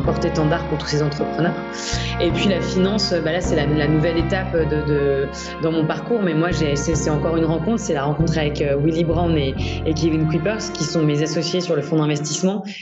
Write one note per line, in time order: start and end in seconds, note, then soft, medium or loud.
0.00 1.89 C#2 loud
0.00 2.29 F4 medium
0.05 1.15 C#3 medium
0.05 1.16 F3 medium
0.05 0.92 G#3 medium
0.05 1.16 G#3 medium
0.05 0.93 A#3 medium
0.05 0.77 C#4 loud
0.05 0.93 C#4 medium
0.05 0.93 F4 medium
0.05 4.54 A#4 medium
0.05 0.94 A#4 medium
0.05 2.30 C#5 medium
0.05 2.30 G#5 medium
0.80 1.18 A#3 medium
1.17 2.05 G#3 medium
1.17 2.05 A#3 medium
1.17 3.29 A#3 loud
1.17 2.06 C#4 medium
1.17 2.06 F4 medium
1.17 2.06 G#4 medium
1.22 3.80 F3 medium
1.93 2.28 B1 medium
2.30 3.40 C2 loud
2.30 3.41 C3 medium
2.30 3.19 G3 medium
2.30 3.19 A#3 medium
2.30 3.19 C4 medium
2.30 3.44 F4 medium
2.30 3.19 F4 medium
2.30 2.39 G#4 medium
2.30 4.55 C5 medium
2.30 4.55 G5 medium
2.40 3.23 A#4 loud
3.44 4.16 C2 loud
3.44 4.54 C3 medium
3.44 4.32 G3 medium
3.44 4.32 A#3 medium
3.44 4.55 A#3 medium
3.44 4.32 C4 medium
3.44 3.51 D#4 medium
3.44 4.57 E4 medium
3.44 4.55 E4 medium
3.44 4.54 G4 loud
3.44 4.33 A#4 medium
3.52 4.36 E4 medium
4.20 4.54 C2 loud
4.57 6.47 C#2 medium
4.57 5.68 C#3 medium
4.57 8.16 F3 medium
4.57 5.46 G#3 medium
4.57 8.16 A#3 medium
4.57 5.46 C#4 medium
4.57 6.90 C#4 soft
4.57 5.46 F4 medium
4.57 5.70 F4 medium
4.57 6.89 G#4 medium
4.57 4.65 G#4 medium
4.57 4.97 A#4 medium
4.66 5.50 A#4 medium
4.98 5.35 C#5 medium
5.35 5.73 C5 medium
5.72 6.64 G#3 medium
5.72 6.64 C#4 medium
5.72 6.65 F4 soft
5.72 8.62 F4 medium
5.72 5.80 G#4 soft
5.72 8.66 A#4 medium
5.81 6.68 A#4 medium
6.51 6.89 B1 medium
6.91 8.16 C2 medium
6.91 8.16 C3 medium
6.91 7.90 G3 medium
6.91 9.56 C4 medium
6.91 7.90 C4 medium
6.91 7.90 F4 medium
6.91 8.18 G4 medium
6.91 7.00 A4 medium
7.01 7.94 A#4 medium
8.19 9.07 C2 medium
8.19 9.55 C3 medium
8.19 9.26 G3 medium
8.19 9.58 G3 medium
8.19 9.58 A#3 soft
8.19 9.26 C4 medium
8.19 9.58 G4 medium
8.19 9.26 A#4 medium
8.19 9.26 E5 medium
9.11 9.55 E1 medium
9.55 12.47 F1 medium
9.55 12.47 F2 medium
9.55 12.47 D#3 medium
9.55 12.47 F#3 medium
9.55 12.47 D#4 medium
9.59 12.47 F#3 medium
9.59 12.47 A3 medium
9.59 12.47 F4 medium
9.59 12.47 F4 soft
9.59 12.47 F4 medium
9.63 12.47 A4 medium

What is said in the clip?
porte-étendard pour tous ces entrepreneurs. Et puis la finance, bah là c'est la, nouvelle étape dans mon parcours. Mais moi c'est encore une rencontre, c'est la rencontre avec Willy Brown et, Kevin Kuipers, qui sont mes associés sur le fonds d'investissement,